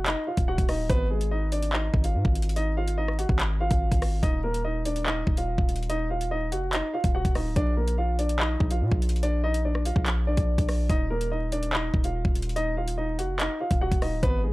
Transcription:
Already playing: 808-style bass F1
0.06 grand piano D#4 D#5, clap, closed hi-hat
0.27 grand piano F4 F5
0.37 808-style bass D#1, kick, closed hi-hat
0.48 grand piano F#4 F#5
0.58 808-style bass D#1, kick, closed hi-hat
0.69 grand piano D#4 D#5, cross-stick, open hi-hat
0.79 808-style bass D1
0.90 808-style bass G#1, grand piano B3 B4, kick, closed hi-hat
1.10 grand piano G#3 G#4
1.21 closed hi-hat
1.31 grand piano D#4 D#5
1.52 grand piano D4 D5, closed hi-hat
1.63 closed hi-hat
1.73 grand piano D#4 D#5, clap
1.94 808-style bass G#1, kick
2.04 grand piano F4 F5, closed hi-hat
2.15 808-style bass G#2
2.25 808-style bass G#1, kick
2.35 closed hi-hat
2.42 closed hi-hat
2.49 closed hi-hat
2.56 grand piano D#4 D#5, closed hi-hat
2.77 grand piano F4 F5
2.88 closed hi-hat
2.98 grand piano D#4 D#5
3.08 cross-stick
3.19 grand piano F#4 F#5, closed hi-hat
3.29 808-style bass G#1, kick
3.40 clap, closed hi-hat
3.60 grand piano F4 F5
3.71 808-style bass G#1, kick, closed hi-hat
3.92 808-style bass G#1, kick, closed hi-hat
4.02 cross-stick, open hi-hat
4.23 808-style bass D#1, grand piano D#4 D#5, kick, closed hi-hat
4.44 grand piano A#3 A#4
4.54 closed hi-hat
4.64 grand piano D#4 D#5
4.85 grand piano D4 D5, closed hi-hat
4.96 closed hi-hat
5.06 grand piano D#4 D#5, clap
5.27 808-style bass D#1, kick
5.37 grand piano F4 F5, closed hi-hat
5.58 808-style bass D#1, kick
5.69 closed hi-hat
5.76 closed hi-hat
5.83 closed hi-hat
5.90 grand piano D#4 D#5, closed hi-hat
6.10 grand piano F4 F5
6.21 closed hi-hat
6.31 grand piano D#4 D#5
6.52 808-style bass F1, grand piano F#4 F#5, closed hi-hat
6.73 grand piano D#4 D#5, clap, closed hi-hat
6.94 grand piano F4 F5
7.04 808-style bass D#1, kick, closed hi-hat
7.15 grand piano F#4 F#5
7.25 808-style bass D#1, kick, closed hi-hat
7.35 grand piano D#4 D#5, cross-stick, open hi-hat
7.46 808-style bass D1
7.56 808-style bass A#1, grand piano D4 D5, kick, closed hi-hat
7.77 grand piano A#3 A#4
7.88 closed hi-hat
7.98 grand piano F4 F5
8.19 grand piano D4 D5, closed hi-hat
8.29 closed hi-hat
8.40 grand piano D#4 D#5, clap
8.60 808-style bass A#1, kick
8.71 grand piano F4 F5, closed hi-hat
8.81 808-style bass A#2
8.92 808-style bass A#1, kick
9.02 closed hi-hat
9.09 closed hi-hat
9.16 closed hi-hat
9.23 grand piano D4 D5, closed hi-hat
9.44 grand piano D#4 D#5
9.54 closed hi-hat
9.65 grand piano D4 D5
9.75 cross-stick
9.85 grand piano F4 F5, closed hi-hat
9.96 808-style bass A#1, kick
10.06 clap, closed hi-hat
10.27 grand piano D4 D5
10.37 808-style bass A#1, kick, closed hi-hat
10.58 808-style bass A#1, kick, closed hi-hat
10.69 cross-stick, open hi-hat
10.89 808-style bass D#1, grand piano D#4 D#5, kick, closed hi-hat
11.10 grand piano A#3 A#4
11.21 closed hi-hat
11.31 grand piano D#4 D#5
11.52 grand piano D4 D5, closed hi-hat
11.63 closed hi-hat
11.73 grand piano D#4 D#5, clap
11.94 808-style bass D#1, kick
12.04 grand piano F4 F5, closed hi-hat
12.25 808-style bass D#1, kick
12.35 closed hi-hat
12.42 closed hi-hat
12.49 closed hi-hat
12.56 grand piano D#4 D#5, closed hi-hat
12.77 grand piano F4 F5
12.88 closed hi-hat
12.98 grand piano D#4 D#5
13.19 808-style bass F1, grand piano F#4 F#5, closed hi-hat
13.40 grand piano D#4 D#5, clap, closed hi-hat
13.60 grand piano F4 F5
13.71 808-style bass D#1, kick, closed hi-hat
13.81 grand piano F#4 F#5
13.92 808-style bass D#1, kick, closed hi-hat
14.02 grand piano D#4 D#5, cross-stick, open hi-hat
14.12 808-style bass D1
14.23 808-style bass G#1, grand piano B3 B4, kick, closed hi-hat
14.44 grand piano G#3 G#4

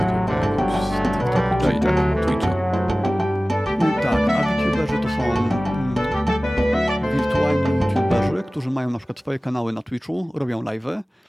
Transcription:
Already playing: upright bass A1, trombone section A2 C3 F#3, grand piano F#3 F#4 F#5
0.12 high conga
0.27 trombone section F#2 A2 D3, grand piano A3 A4 C5, high conga, low agogo
0.42 upright bass G1, high conga, low timbale, low agogo
0.58 trombone section B2 D3 F#3, grand piano G3 G4 G5, high conga, low agogo
0.74 grand piano G3 G4 G5, low agogo
0.89 trombone section D3 F#3 A3, high conga
1.05 grand piano G3 G4 G5, high conga, low agogo
1.19 upright bass B1, trombone section B2 D3 G3, grand piano B3 B4 D5, low agogo
1.36 high conga, low conga, low agogo
1.51 grand piano G3 G4 G5, high conga
1.65 upright bass D2, grand piano B3 B4 D5, high conga, low agogo
1.81 trombone section A2 C3 F#3, grand piano F#3 F#4 F#5, high conga
1.97 low agogo
2.12 trombone section A2 C3 E3, grand piano A3 A4 C5, high conga
2.28 high conga, high timbale, low agogo
2.42 upright bass F#2, trombone section A2 C3, grand piano F#3 F#4 F#5, high conga, high timbale, low agogo
2.46 trombone section F#3
2.59 high conga
2.73 grand piano A3 A4 C5, high conga, low timbale, low agogo
2.88 upright bass G2, high conga, low timbale, low agogo
3.03 grand piano G3 G4 G5, high conga, low timbale, low agogo
3.19 grand piano G3 G4 G5, low agogo
3.35 high conga
3.50 grand piano B3 B4 D5, horn section A4, high conga, low agogo
3.66 upright bass D2, horn section G4, low agogo
3.80 grand piano G3 G4 G5, horn section A4, high conga, low conga, low agogo
3.96 grand piano B3 B4 D5, horn section B4, high conga
4.12 upright bass D2, grand piano B3 B4 D5, horn section D5, high conga, low timbale, low agogo
4.27 grand piano F#3 F#4 F#5, horn section E5, high conga
4.43 horn section D5, high conga, low agogo
4.58 grand piano A3 A4 C5, high conga
4.73 horn section C5, high conga, low agogo
4.88 upright bass D2, grand piano A3 A4 C5, horn section B4, high conga, low agogo
5.04 horn section A4, high conga
5.19 grand piano A3 A4 C5, horn section F#4, high conga, low agogo
5.34 upright bass G1, high conga, low timbale, low agogo
5.50 grand piano G3 G4 G5, high conga, low agogo
5.65 grand piano G3 G4 G5, high conga, low agogo
5.81 high conga
5.96 grand piano B3 B4 D5, horn section A4, high conga, low agogo
6.11 upright bass D2, horn section G4, low agogo
6.27 grand piano G3 G4 G5, horn section A4, high conga, low conga, low agogo
6.42 grand piano B3 B4 D5, horn section B4, high conga
6.57 upright bass D2, grand piano B3 B4 D5, high conga, low timbale, low agogo
6.73 grand piano F#3 F#4 F#5, horn section E5, high conga
6.88 horn section D5, high conga, low agogo
7.03 grand piano A3 A4 C5, horn section C5, high conga
7.19 high conga, low agogo
7.33 upright bass F#2, grand piano A3 A4 C5, high conga, low agogo
7.49 high conga, high timbale
7.65 grand piano A3 A4 C5, high conga, high timbale, low agogo
7.80 upright bass G2, high conga, low timbale, low agogo
7.95 grand piano G3 G4 G5, high conga, low timbale, low agogo
8.10 upright bass G1, grand piano G3 D4 F#4 G4 B4 D5, horn section G4, low conga, low timbale

